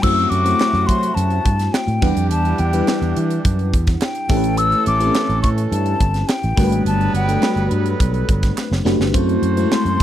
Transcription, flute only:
0.03 0.31 E6 loud
0.30 0.88 D6 loud
0.87 1.16 C6 loud
1.14 1.75 A5 medium
1.73 2.30 G5 medium
2.31 2.61 A5 loud
2.59 3.16 G5 medium
4.03 4.59 G5 loud
4.58 4.86 E6 loud
4.87 5.40 D6 loud
5.43 5.49 C#6 loud
5.71 6.30 A5 medium
6.28 6.86 G5 medium
6.87 7.13 A5 loud
7.16 7.68 G5 medium
9.72 10.03 C6 medium

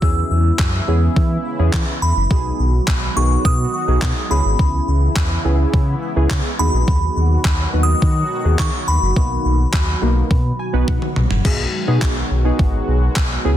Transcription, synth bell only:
0.00 1.41 E6 loud
2.02 3.20 B5 medium
3.17 3.29 C#6 medium
3.45 4.33 D#6 loud
4.31 5.98 B5 medium
6.59 7.70 B5 medium
7.83 8.62 D#6 loud
8.59 8.89 C#6 loud
8.88 10.84 B5 medium

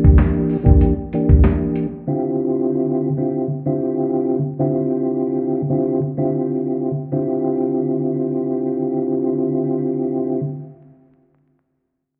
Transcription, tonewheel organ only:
0.00 0.56 E3 medium
0.00 0.57 A#3 medium
0.00 0.57 D4 medium
0.00 0.57 G4 loud
0.63 0.94 E3 medium
0.63 0.94 A#3 medium
0.63 0.94 D4 medium
0.63 0.94 G4 loud
1.13 1.86 E3 medium
1.13 1.87 A#3 medium
1.13 1.87 D4 medium
1.13 1.87 G4 medium
2.07 3.09 D3 loud
2.07 3.09 C4 medium
2.07 3.10 E4 medium
2.07 3.10 F4 medium
2.07 3.10 G4 medium
3.17 3.47 D3 medium
3.17 3.47 C4 medium
3.17 3.47 E4 medium
3.17 3.47 F4 medium
3.17 3.48 G4 medium
3.65 4.39 D3 medium
3.65 4.39 C4 medium
3.65 4.39 E4 medium
3.65 4.39 F4 medium
3.65 4.39 G4 medium
4.59 5.62 D3 medium
4.59 5.62 C4 medium
4.59 5.62 E4 medium
4.59 5.62 F4 medium
4.59 5.62 G4 loud
5.70 5.99 D3 medium
5.70 6.00 C4 medium
5.70 6.00 E4 medium
5.70 6.00 F4 medium
5.70 6.00 G4 loud
6.17 6.91 D3 medium
6.17 6.91 C4 medium
6.17 6.91 E4 medium
6.17 6.91 F4 medium
6.17 6.92 G4 medium
7.12 10.41 D3 medium
7.12 10.41 C4 medium
7.12 10.41 E4 medium
7.12 10.41 F4 medium
7.12 10.41 G4 medium

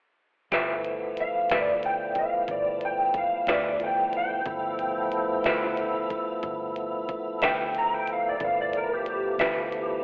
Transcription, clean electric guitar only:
0.52 0.72 G3 medium
0.52 0.72 F4 medium
0.52 0.73 B4 medium
0.52 0.73 E5 medium
1.52 1.71 G3 soft
1.52 1.71 F4 soft
1.52 1.71 B4 medium
1.52 1.71 E5 medium
3.48 3.68 G3 medium
3.48 3.68 F4 medium
3.48 3.68 B4 medium
3.48 3.68 E5 medium
5.46 5.66 G3 medium
5.46 5.66 F4 medium
5.46 5.65 B4 medium
5.46 5.65 E5 medium
7.42 7.63 G3 soft
7.42 7.62 F4 medium
7.42 7.62 B4 medium
7.42 7.62 E5 medium
9.40 9.60 G3 medium
9.40 9.60 F4 medium
9.40 9.60 B4 medium
9.40 9.59 E5 medium

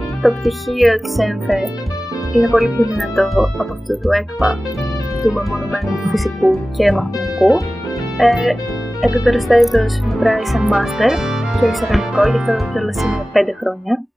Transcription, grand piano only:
1.03 1.37 G3 medium
1.03 1.37 C4 medium
1.03 1.37 D4 medium
1.03 1.37 D#4 medium
1.03 1.37 A4 medium
1.40 1.86 F3 medium
1.40 1.86 A#3 medium
1.40 1.86 C4 medium
1.40 1.86 D4 medium
1.40 1.86 G4 medium
2.11 2.58 F3 medium
2.11 2.58 A#3 medium
2.11 2.57 C4 medium
2.11 2.58 D4 medium
2.11 2.58 A4 medium
2.61 2.81 F3 medium
2.61 2.81 A#3 medium
2.61 2.81 C4 medium
2.61 2.81 D4 medium
2.61 2.81 G4 medium
2.96 3.16 F3 medium
2.96 3.16 A3 medium
2.96 3.16 C#4 medium
2.96 3.16 E4 medium
2.96 3.16 G4 medium
3.54 3.66 F3 medium
3.54 3.66 A3 medium
3.54 3.66 C#4 medium
3.54 3.66 E4 medium
3.54 3.67 A4 medium
4.39 5.39 F3 medium
4.39 5.39 A3 medium
4.39 5.39 C4 medium
4.39 5.39 E4 medium
4.39 5.39 G4 medium
5.83 6.03 G3 medium
5.83 6.03 A#3 medium
5.83 6.03 D4 medium
5.83 6.04 F4 medium
5.83 6.03 A4 medium
6.41 6.87 G3 medium
6.41 6.88 C4 medium
6.41 6.87 D4 medium
6.41 6.88 E4 medium
6.41 6.88 G4 medium
7.83 8.30 G3 medium
7.83 8.30 C4 medium
7.83 8.30 E4 medium
7.83 8.30 F4 medium
7.83 8.30 A4 medium
8.32 8.53 G3 medium
8.32 8.53 C4 medium
8.32 8.53 E4 medium
8.32 8.53 F4 medium
8.32 8.53 A4 medium
8.67 8.88 G3 medium
8.67 8.88 C4 medium
8.67 8.89 E4 medium
8.67 8.88 F4 medium
8.67 8.89 A4 medium
9.25 9.38 G#3 medium
9.25 9.38 C4 medium
9.25 9.38 D4 medium
9.25 9.38 E4 medium
9.25 9.38 B4 medium
10.12 10.32 A3 medium
10.12 10.32 C4 medium
10.12 10.32 E4 medium
10.12 10.32 G4 medium
10.12 10.32 A4 medium
10.69 10.81 C4 medium
10.69 10.81 D4 medium
10.69 10.81 E4 medium
10.69 10.81 G4 medium
10.69 10.82 A4 medium
11.54 11.74 A#3 medium
11.54 11.74 D4 medium
11.54 11.74 F4 medium
11.54 11.74 G4 medium
11.54 11.74 A4 medium
12.12 12.24 C4 medium
12.12 12.24 D4 medium
12.12 12.24 F4 medium
12.12 12.24 G4 medium
12.12 12.24 A#4 medium
12.95 13.16 C4 medium
12.95 13.16 E4 medium
12.95 13.16 F4 medium
12.95 13.16 G4 medium
12.95 13.17 A4 medium

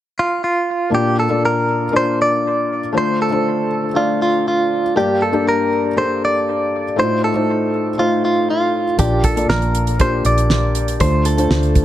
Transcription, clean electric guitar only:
0.19 0.43 F4 medium
0.44 0.90 F4 medium
0.95 1.19 G4 medium
1.19 1.44 A4 medium
1.45 1.96 A#4 medium
1.96 2.20 C5 medium
2.22 2.97 D5 loud
2.98 3.19 C5 medium
3.22 3.98 A4 medium
3.96 4.21 F4 medium
4.22 4.47 F4 medium
4.48 4.97 F4 medium
4.97 5.22 G4 medium
5.22 5.47 A4 medium
5.48 5.98 A#4 medium
5.98 6.23 C5 medium
6.25 6.99 D5 loud
6.99 7.22 C5 medium
7.24 8.01 A4 medium
7.99 8.24 F4 medium
8.25 8.49 F4 medium
8.50 8.99 F4 medium
8.99 9.25 G4 medium
9.25 9.49 A4 medium
9.50 10.01 A#4 medium
10.01 10.26 C5 medium
10.26 11.00 D5 medium
11.01 11.26 C5 medium
11.26 11.85 A4 medium

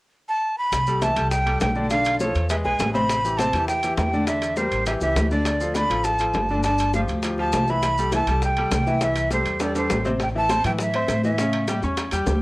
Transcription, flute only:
0.29 0.56 A5 loud
0.58 1.04 B5 loud
1.03 1.30 A5 loud
1.31 1.59 G5 loud
1.61 1.89 G5 medium
1.90 2.18 F5 loud
2.20 2.48 C#5 medium
2.50 2.56 E5 medium
2.64 2.92 G#5 medium
2.94 3.39 B5 loud
3.38 3.67 A5 loud
3.68 3.96 G5 medium
3.97 4.25 G5 medium
4.27 4.59 E5 medium
4.57 4.86 C5 medium
4.87 4.93 E5 medium
5.02 5.29 E5 medium
5.31 5.76 D5 medium
5.75 6.06 B5 loud
6.04 6.63 A5 medium
6.64 6.92 A5 medium
6.95 7.01 F5 medium
7.39 7.72 A5 medium
7.70 8.14 B5 loud
8.15 8.41 A5 medium
8.44 8.71 G5 medium
8.74 9.06 G5 medium
9.04 9.32 E5 medium
9.33 9.60 C5 medium
9.63 9.75 D5 medium
9.77 10.04 C5 medium
10.23 10.29 G5 medium
10.37 10.64 A5 loud
10.66 10.72 G5 loud
10.82 11.22 E5 medium
11.24 11.79 E5 medium

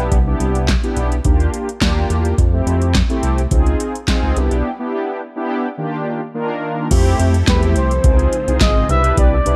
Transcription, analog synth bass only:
0.12 0.35 C2 loud
0.40 0.76 C2 medium
0.97 1.20 B1 medium
1.25 1.48 D#2 loud
1.81 2.05 D#2 medium
2.10 2.33 E2 medium
2.38 2.62 F2 loud
2.67 3.03 F2 loud
3.23 3.47 C2 medium
3.51 3.75 C#2 loud
4.23 4.34 C#2 medium
4.37 4.49 C2 loud
4.51 4.62 B1 medium
6.91 7.15 F2 loud
7.19 7.43 F2 loud
7.48 7.77 E2 loud
7.76 8.00 C2 medium
8.04 8.28 C#2 loud
8.48 8.59 C2 medium
8.61 8.84 G#1 medium
8.89 9.13 C2 loud
9.18 9.41 C2 loud
9.46 9.55 C2 loud

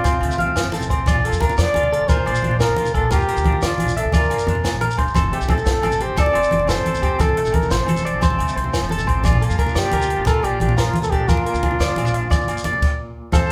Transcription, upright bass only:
0.00 0.19 A1 medium
0.22 0.29 D2 medium
0.39 0.62 C2 medium
0.65 0.91 F1 medium
0.91 1.06 A1 medium
1.08 1.23 A#1 loud
1.32 1.55 F2 medium
1.58 1.66 F2 medium
1.76 1.98 D2 medium
2.01 2.16 A#1 medium
2.27 2.42 A#1 medium
2.44 2.66 A#1 medium
2.69 2.92 D2 medium
2.95 3.10 A#1 medium
3.12 3.27 F2 medium
3.37 3.60 D2 medium
3.63 3.70 D2 medium
3.80 4.03 A#1 medium
4.05 4.28 D2 medium
4.31 4.38 G1 medium
4.47 4.70 F2 medium
4.74 5.00 A#1 medium
4.99 5.14 F#1 medium
5.16 5.31 F1 medium
5.41 5.64 C2 medium
5.66 5.74 C2 medium
5.84 6.07 A1 medium
6.09 6.25 F1 medium
6.35 6.50 F1 medium
6.51 6.74 F1 medium
6.77 7.00 A1 medium
7.03 7.18 F1 medium
7.20 7.35 C2 medium
7.46 7.68 A1 medium
7.71 7.79 A1 medium
7.88 8.11 F1 medium
8.14 8.37 A1 medium
8.40 8.47 D2 medium
8.57 8.79 C2 medium
8.82 9.08 F1 medium
9.08 9.23 A1 medium
9.25 9.40 A#1 loud
9.50 9.73 F2 medium
9.75 9.83 F2 medium
9.93 10.16 D2 medium
10.19 10.34 A#1 medium
10.43 10.59 A#1 medium
10.61 10.84 A#1 medium
10.87 11.09 D2 medium
11.13 11.28 A#1 medium
11.29 11.44 F2 medium
11.54 11.77 D2 medium
11.79 11.87 D2 medium
11.96 12.19 A#1 medium
12.23 12.46 D2 medium
12.48 12.56 G1 medium
12.66 12.81 F2 medium
13.34 13.41 F2 medium

